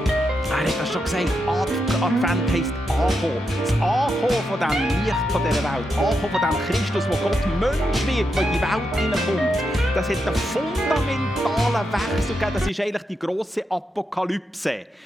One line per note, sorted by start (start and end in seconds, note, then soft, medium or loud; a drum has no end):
0.06 0.42 C2 loud
0.06 0.41 C3 medium
0.06 0.42 G3 medium
0.06 0.27 D#5 medium
0.06 kick loud
0.06 closed hi-hat medium
0.29 0.86 C5 medium
0.44 0.65 C2 medium
0.44 0.65 C3 medium
0.44 0.65 G3 medium
0.44 0.50 E4 soft
0.44 0.51 A#4 soft
0.44 closed hi-hat medium
0.55 0.66 D4 medium
0.55 0.66 E4 medium
0.55 0.67 A#4 medium
0.66 1.03 E2 medium
0.66 1.02 C3 medium
0.66 1.02 A3 medium
0.66 snare loud
0.66 closed hi-hat medium
0.90 1.27 A#4 medium
1.05 1.25 E2 medium
1.05 1.25 C3 medium
1.05 1.25 A3 medium
1.05 1.10 E4 soft
1.05 1.11 G4 soft
1.05 closed hi-hat medium
1.16 1.27 D4 medium
1.16 1.27 E4 medium
1.16 1.27 A#4 medium
1.27 1.63 G2 medium
1.27 1.62 C3 medium
1.27 1.63 G3 medium
1.27 1.68 G#4 medium
1.27 kick loud
1.27 snare soft
1.27 closed hi-hat medium
1.66 1.86 G2 medium
1.66 1.85 C3 medium
1.66 1.86 G3 medium
1.66 1.77 D4 medium
1.66 1.77 E4 medium
1.66 1.78 A#4 medium
1.66 closed hi-hat medium
1.70 2.08 C4 medium
1.88 2.24 A2 medium
1.88 2.23 C3 medium
1.88 2.23 A3 medium
1.88 snare loud
1.88 closed hi-hat medium
2.10 2.68 C4 medium
2.27 2.46 A2 medium
2.27 2.46 C3 medium
2.27 2.46 A3 medium
2.27 2.32 E4 soft
2.27 2.33 A#4 soft
2.27 closed hi-hat medium
2.37 2.48 D4 medium
2.37 2.48 E4 soft
2.37 2.49 A#4 medium
2.48 2.84 C2 medium
2.48 2.83 C3 medium
2.48 2.84 G3 medium
2.48 kick loud
2.48 closed hi-hat medium
2.87 3.07 C2 medium
2.87 3.06 C3 medium
2.87 3.06 G3 medium
2.87 2.92 E4 soft
2.87 2.93 A#4 soft
2.87 closed hi-hat medium
2.97 3.08 D4 medium
2.97 3.08 E4 medium
2.97 3.09 A#4 medium
3.08 3.45 G2 medium
3.08 3.44 C3 medium
3.08 3.44 A3 medium
3.08 snare loud
3.08 closed hi-hat medium
3.47 3.67 G2 medium
3.47 3.67 C3 medium
3.47 3.67 A3 medium
3.47 3.52 E4 medium
3.47 3.53 A#4 soft
3.47 snare soft
3.47 closed hi-hat medium
3.57 3.68 D4 medium
3.57 3.69 E4 medium
3.57 3.69 A#4 medium
3.69 4.05 A2 medium
3.69 4.04 C3 medium
3.69 4.05 G3 medium
3.69 kick loud
3.69 closed hi-hat medium
4.07 4.28 A2 medium
4.07 4.27 C3 medium
4.07 4.28 G3 medium
4.07 4.18 D4 medium
4.07 4.18 E4 medium
4.07 4.19 A#4 medium
4.07 closed hi-hat medium
4.29 4.66 C3 medium
4.29 4.65 C3 medium
4.29 4.65 A3 medium
4.29 snare loud
4.29 closed hi-hat medium
4.68 4.88 C2 medium
4.68 4.88 C3 medium
4.68 4.88 A3 medium
4.68 4.74 E4 soft
4.68 4.74 A#4 soft
4.68 snare soft
4.68 closed hi-hat medium
4.72 5.10 G#5 medium
4.78 4.89 D4 medium
4.78 4.90 E4 medium
4.78 4.90 A#4 medium
4.90 5.27 A#1 medium
4.90 5.25 A#2 medium
4.90 5.26 F3 medium
4.90 kick loud
4.90 closed hi-hat medium
5.12 5.51 A#5 medium
5.27 5.49 A#1 medium
5.27 5.49 A#2 medium
5.27 5.49 F3 medium
5.27 5.34 G#4 soft
5.27 5.34 C5 soft
5.27 closed hi-hat medium
5.38 5.50 D4 medium
5.38 5.50 G#4 medium
5.38 5.50 D5 medium
5.51 5.87 D2 medium
5.51 5.86 A#2 medium
5.51 5.86 G3 medium
5.51 snare loud
5.51 closed hi-hat medium
5.87 6.10 D2 medium
5.87 6.09 A#2 medium
5.87 6.10 G3 medium
5.87 5.94 G#4 soft
5.87 5.95 C5 medium
5.87 closed hi-hat medium
5.99 6.10 D4 medium
5.99 6.11 G#4 medium
5.99 6.11 D5 medium
6.11 6.48 F2 medium
6.11 6.47 A#2 medium
6.11 6.47 F3 medium
6.11 kick loud
6.11 closed hi-hat medium
6.34 6.53 A#5 medium
6.49 6.70 F2 medium
6.49 6.70 A#2 medium
6.49 6.70 F3 medium
6.49 6.60 D4 medium
6.49 6.61 G#4 medium
6.49 6.61 C5 medium
6.49 closed hi-hat medium
6.55 6.92 F5 medium
6.72 7.09 G2 medium
6.72 7.07 A#2 medium
6.72 7.08 G3 medium
6.72 snare loud
6.72 closed hi-hat medium
6.95 7.52 D5 medium
7.10 7.31 G2 medium
7.10 7.30 A#2 medium
7.10 7.31 G3 medium
7.10 7.16 G#4 soft
7.10 7.16 C5 soft
7.10 snare soft
7.10 closed hi-hat medium
7.20 7.31 D4 medium
7.20 7.32 G#4 medium
7.20 7.32 C5 medium
7.33 7.69 F1 loud
7.33 7.68 F2 medium
7.33 7.68 C3 medium
7.33 kick loud
7.33 closed hi-hat medium
7.69 7.92 F1 medium
7.69 7.91 F2 medium
7.69 7.91 C3 medium
7.69 7.76 G4 soft
7.69 7.76 A4 soft
7.69 closed hi-hat medium
7.79 7.92 D#4 medium
7.79 7.92 G4 medium
7.79 7.93 A4 medium
7.93 8.30 C2 medium
7.93 8.29 F2 medium
7.93 8.29 D3 loud
7.93 snare loud
7.93 closed hi-hat medium
8.31 8.52 C2 medium
8.31 8.52 F2 medium
8.31 8.52 D3 medium
8.31 8.37 G4 soft
8.31 8.37 A4 soft
8.31 snare soft
8.31 closed hi-hat medium
8.37 8.79 G#5 medium
8.41 8.53 D#4 medium
8.41 8.53 G4 medium
8.41 8.54 A4 medium
8.54 8.90 D2 medium
8.54 8.89 F2 medium
8.54 8.90 C3 medium
8.54 kick loud
8.54 closed hi-hat medium
8.79 8.94 F#5 medium
8.91 9.13 D2 medium
8.91 9.12 F2 medium
8.91 9.13 C3 medium
8.91 9.03 D#4 medium
8.91 9.03 G4 medium
8.91 9.03 A4 medium
8.91 closed hi-hat medium
8.98 9.16 F5 medium
9.14 9.50 F2 medium
9.14 9.51 F2 medium
9.14 9.50 D3 medium
9.14 9.36 C5 medium
9.14 snare loud
9.14 closed hi-hat medium
9.38 9.56 D#5 medium
9.52 9.74 B1 medium
9.52 9.73 F2 medium
9.52 9.73 D3 medium
9.52 9.58 G4 soft
9.52 9.59 A4 soft
9.52 closed hi-hat medium
9.58 9.74 D#4 medium
9.58 9.76 C5 medium
9.63 9.74 G4 medium
9.63 9.75 A4 medium
9.74 10.11 C2 medium
9.74 10.10 C3 medium
9.74 10.11 G3 medium
9.74 kick loud
9.74 closed hi-hat medium
9.78 10.36 C5 medium
10.12 10.34 C2 medium
10.12 10.34 C3 medium
10.12 10.34 G3 medium
10.12 10.19 E4 soft
10.12 10.20 A#4 soft
10.12 snare soft
10.12 closed hi-hat medium
10.24 10.35 D4 medium
10.24 10.35 E4 medium
10.24 10.36 A#4 medium
10.35 10.72 E2 medium
10.35 10.71 C3 medium
10.35 10.71 A3 medium
10.35 10.76 A#4 medium
10.35 snare loud
10.35 closed hi-hat medium
10.73 10.95 E2 medium
10.73 10.94 C3 medium
10.73 10.95 A3 medium
10.73 10.80 E4 medium
10.73 10.80 A#4 medium
10.73 closed hi-hat medium
10.78 10.99 G#4 medium
10.85 10.96 D4 medium
10.85 10.96 E4 medium
10.85 10.97 A#4 medium
10.96 11.33 G2 medium
10.96 11.32 C3 medium
10.96 11.32 G3 medium
10.96 11.40 C5 medium
10.96 kick loud
10.96 closed hi-hat medium
11.35 11.55 G2 medium
11.35 11.55 C3 medium
11.35 11.55 G3 medium
11.35 11.46 D4 medium
11.35 11.47 E4 medium
11.35 11.47 A#4 medium
11.35 11.70 A#4 medium
11.35 closed hi-hat medium
11.57 11.93 A2 medium
11.57 11.93 C3 medium
11.57 11.93 A3 medium
11.57 snare loud
11.57 closed hi-hat medium
11.95 12.16 E2 medium
11.95 12.16 C3 medium
11.95 12.16 A3 medium
11.95 12.01 E4 soft
11.95 12.02 A#4 medium
11.95 snare medium
12.06 12.18 D4 medium
12.06 12.18 E4 medium
12.06 12.18 A#4 medium
12.11 floor tom medium
12.17 12.54 F1 medium
12.17 12.53 F2 medium
12.17 12.54 C3 medium
12.17 kick medium
12.17 crash medium
12.57 12.69 F1 medium
12.57 12.69 F2 medium
12.57 12.69 C3 medium
12.57 closed hi-hat medium
12.61 12.69 G#4 medium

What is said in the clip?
er hat das schon gesagt. Advent heisst Ankommen. Das Ankommen von dem Licht von dieser Welt. Ankommen von dem Christus, wo Gott Mensch wird, wo in die Welt hineinkommt. Das hat einen fundamentalen Wechsel gegeben. Das ist eigentlich die grosse Apokalypse.